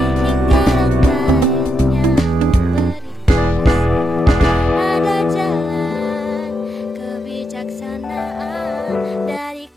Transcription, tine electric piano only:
0, 0, Header, 1, 2, 480
1, 0, Start_track
1, 0, Tempo, 750000
1, 1860, Time_signature, 4, 2, 24, 8
1, 6001, End_track
2, 0, Start_track
2, 0, Title_t, "Tine electric piano"
2, 0, Program_c, 0, 4
2, 0, Note_on_c, 0, 48, 108
2, 0, Note_on_c, 0, 59, 98
2, 0, Note_on_c, 0, 64, 97
2, 0, Note_on_c, 0, 74, 127
2, 60, Control_c, 0, 64, 127
2, 228, Note_off_c, 0, 48, 0
2, 232, Note_off_c, 0, 59, 0
2, 234, Note_off_c, 0, 64, 0
2, 239, Note_off_c, 0, 74, 0
2, 334, Note_on_c, 0, 48, 87
2, 341, Note_on_c, 0, 59, 74
2, 348, Note_on_c, 0, 64, 78
2, 356, Note_on_c, 0, 74, 89
2, 601, Note_off_c, 0, 48, 0
2, 605, Note_off_c, 0, 59, 0
2, 608, Note_off_c, 0, 64, 0
2, 612, Note_off_c, 0, 74, 0
2, 662, Note_on_c, 0, 48, 76
2, 670, Note_on_c, 0, 59, 70
2, 678, Note_on_c, 0, 64, 77
2, 684, Note_on_c, 0, 67, 82
2, 1381, Note_off_c, 0, 48, 0
2, 1385, Note_off_c, 0, 59, 0
2, 1389, Note_off_c, 0, 64, 0
2, 1390, Control_c, 0, 64, 0
2, 1392, Note_off_c, 0, 67, 0
2, 1501, Control_c, 0, 64, 127
2, 2099, Note_on_c, 0, 52, 98
2, 2104, Note_on_c, 0, 59, 85
2, 2114, Note_on_c, 0, 68, 85
2, 2162, Note_on_c, 0, 74, 101
2, 2274, Note_off_c, 0, 52, 0
2, 2277, Note_off_c, 0, 59, 0
2, 2283, Note_off_c, 0, 68, 0
2, 2310, Note_off_c, 0, 74, 0
2, 2342, Note_on_c, 0, 52, 101
2, 2348, Note_on_c, 0, 59, 103
2, 2364, Note_on_c, 0, 74, 97
2, 2398, Note_on_c, 0, 68, 92
2, 2516, Note_off_c, 0, 52, 0
2, 2519, Note_off_c, 0, 59, 0
2, 2528, Note_off_c, 0, 74, 0
2, 2548, Note_off_c, 0, 68, 0
2, 2730, Note_on_c, 0, 52, 98
2, 2738, Note_on_c, 0, 59, 94
2, 2753, Note_on_c, 0, 74, 87
2, 2787, Note_on_c, 0, 68, 87
2, 2806, Note_off_c, 0, 52, 0
2, 2810, Note_off_c, 0, 59, 0
2, 2819, Note_off_c, 0, 74, 0
2, 2822, Note_on_c, 0, 52, 95
2, 2830, Note_on_c, 0, 59, 85
2, 2839, Note_off_c, 0, 68, 0
2, 2843, Note_on_c, 0, 74, 103
2, 2878, Note_on_c, 0, 68, 101
2, 2996, Note_off_c, 0, 52, 0
2, 3000, Note_off_c, 0, 59, 0
2, 3008, Note_off_c, 0, 74, 0
2, 3028, Note_off_c, 0, 68, 0
2, 3769, Note_on_c, 0, 57, 57
2, 3780, Note_on_c, 0, 67, 53
2, 3787, Control_c, 0, 64, 0
2, 3789, Note_on_c, 0, 71, 60
2, 3800, Note_on_c, 0, 72, 54
2, 3811, Note_on_c, 0, 74, 64
2, 3911, Control_c, 0, 64, 127
2, 4961, Note_off_c, 0, 71, 0
2, 4966, Note_off_c, 0, 72, 0
2, 4972, Note_off_c, 0, 74, 0
2, 5143, Note_on_c, 0, 81, 51
2, 5147, Note_on_c, 0, 78, 44
2, 5222, Note_off_c, 0, 81, 0
2, 5224, Note_off_c, 0, 78, 0
2, 5230, Note_on_c, 0, 79, 58
2, 5234, Note_on_c, 0, 76, 44
2, 5454, Note_off_c, 0, 79, 0
2, 5456, Note_off_c, 0, 76, 0
2, 5468, Note_on_c, 0, 76, 59
2, 5472, Note_on_c, 0, 72, 51
2, 5609, Note_off_c, 0, 76, 0
2, 5611, Note_off_c, 0, 72, 0
2, 5618, Note_on_c, 0, 74, 53
2, 5622, Note_on_c, 0, 71, 46
2, 5669, Note_off_c, 0, 57, 0
2, 5675, Note_off_c, 0, 67, 0
2, 5683, Note_on_c, 0, 55, 57
2, 5696, Note_on_c, 0, 66, 60
2, 5706, Note_on_c, 0, 69, 58
2, 5708, Control_c, 0, 64, 0
2, 5710, Note_off_c, 0, 71, 0
2, 5718, Note_on_c, 0, 71, 56
2, 5727, Note_on_c, 0, 76, 65
2, 5833, Control_c, 0, 64, 127
2, 5844, Note_off_c, 0, 74, 0
2, 6001, Note_off_c, 0, 55, 0
2, 6001, Note_off_c, 0, 66, 0
2, 6001, Note_off_c, 0, 69, 0
2, 6001, Note_off_c, 0, 71, 0
2, 6001, Note_off_c, 0, 76, 0
2, 6001, End_track
0, 0, End_of_file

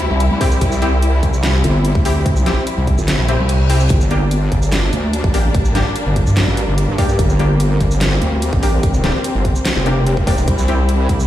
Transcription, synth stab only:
0, 0, Header, 1, 2, 480
1, 0, Start_track
1, 0, Tempo, 410959
1, 717, Time_signature, 4, 2, 24, 8
1, 13152, End_track
2, 0, Start_track
2, 0, Title_t, "Synth stab"
2, 0, Program_c, 0, 62
2, 476, Note_on_c, 0, 60, 75
2, 476, Note_on_c, 0, 64, 70
2, 476, Note_on_c, 0, 67, 88
2, 929, Note_off_c, 0, 60, 0
2, 929, Note_off_c, 0, 64, 0
2, 929, Note_off_c, 0, 67, 0
2, 956, Note_on_c, 0, 60, 87
2, 956, Note_on_c, 0, 64, 78
2, 956, Note_on_c, 0, 67, 90
2, 1032, Note_off_c, 0, 60, 0
2, 1032, Note_off_c, 0, 64, 0
2, 1032, Note_off_c, 0, 67, 0
2, 2397, Note_on_c, 0, 60, 76
2, 2397, Note_on_c, 0, 64, 75
2, 2397, Note_on_c, 0, 67, 85
2, 2849, Note_off_c, 0, 60, 0
2, 2849, Note_off_c, 0, 64, 0
2, 2849, Note_off_c, 0, 67, 0
2, 2877, Note_on_c, 0, 60, 87
2, 2877, Note_on_c, 0, 64, 73
2, 2877, Note_on_c, 0, 67, 88
2, 2952, Note_off_c, 0, 67, 0
2, 2953, Note_off_c, 0, 60, 0
2, 2953, Note_off_c, 0, 64, 0
2, 3837, Note_on_c, 0, 60, 83
2, 3837, Note_on_c, 0, 64, 72
2, 3837, Note_on_c, 0, 67, 89
2, 3958, Note_off_c, 0, 60, 0
2, 3958, Note_off_c, 0, 64, 0
2, 3958, Note_off_c, 0, 67, 0
2, 4316, Note_on_c, 0, 67, 84
2, 4317, Note_on_c, 0, 60, 77
2, 4317, Note_on_c, 0, 64, 68
2, 4437, Note_off_c, 0, 64, 0
2, 4437, Note_off_c, 0, 67, 0
2, 4438, Note_off_c, 0, 60, 0
2, 4797, Note_on_c, 0, 58, 79
2, 4797, Note_on_c, 0, 62, 76
2, 4797, Note_on_c, 0, 67, 90
2, 4872, Note_off_c, 0, 58, 0
2, 4872, Note_off_c, 0, 67, 0
2, 4873, Note_off_c, 0, 62, 0
2, 6237, Note_on_c, 0, 58, 78
2, 6237, Note_on_c, 0, 62, 72
2, 6237, Note_on_c, 0, 67, 84
2, 6689, Note_off_c, 0, 58, 0
2, 6689, Note_off_c, 0, 62, 0
2, 6689, Note_off_c, 0, 67, 0
2, 6717, Note_on_c, 0, 58, 87
2, 6717, Note_on_c, 0, 62, 77
2, 6717, Note_on_c, 0, 67, 93
2, 6792, Note_off_c, 0, 62, 0
2, 6793, Note_off_c, 0, 58, 0
2, 6793, Note_off_c, 0, 67, 0
2, 8157, Note_on_c, 0, 58, 77
2, 8157, Note_on_c, 0, 62, 73
2, 8157, Note_on_c, 0, 67, 85
2, 8609, Note_off_c, 0, 58, 0
2, 8609, Note_off_c, 0, 62, 0
2, 8609, Note_off_c, 0, 67, 0
2, 8637, Note_on_c, 0, 58, 84
2, 8637, Note_on_c, 0, 62, 76
2, 8637, Note_on_c, 0, 67, 92
2, 8712, Note_off_c, 0, 58, 0
2, 8712, Note_off_c, 0, 62, 0
2, 8712, Note_off_c, 0, 67, 0
2, 10077, Note_on_c, 0, 58, 78
2, 10077, Note_on_c, 0, 62, 74
2, 10077, Note_on_c, 0, 67, 85
2, 10529, Note_off_c, 0, 58, 0
2, 10529, Note_off_c, 0, 62, 0
2, 10529, Note_off_c, 0, 67, 0
2, 10557, Note_on_c, 0, 58, 87
2, 10557, Note_on_c, 0, 62, 78
2, 10557, Note_on_c, 0, 67, 94
2, 10633, Note_off_c, 0, 58, 0
2, 10633, Note_off_c, 0, 62, 0
2, 10633, Note_off_c, 0, 67, 0
2, 11517, Note_on_c, 0, 58, 83
2, 11517, Note_on_c, 0, 62, 74
2, 11517, Note_on_c, 0, 67, 86
2, 11638, Note_off_c, 0, 58, 0
2, 11638, Note_off_c, 0, 62, 0
2, 11638, Note_off_c, 0, 67, 0
2, 11997, Note_on_c, 0, 58, 78
2, 11997, Note_on_c, 0, 62, 71
2, 11997, Note_on_c, 0, 67, 85
2, 12118, Note_off_c, 0, 58, 0
2, 12118, Note_off_c, 0, 62, 0
2, 12118, Note_off_c, 0, 67, 0
2, 12477, Note_on_c, 0, 60, 81
2, 12477, Note_on_c, 0, 64, 73
2, 12477, Note_on_c, 0, 67, 97
2, 12552, Note_off_c, 0, 60, 0
2, 12552, Note_off_c, 0, 67, 0
2, 12553, Note_off_c, 0, 64, 0
2, 13152, End_track
0, 0, End_of_file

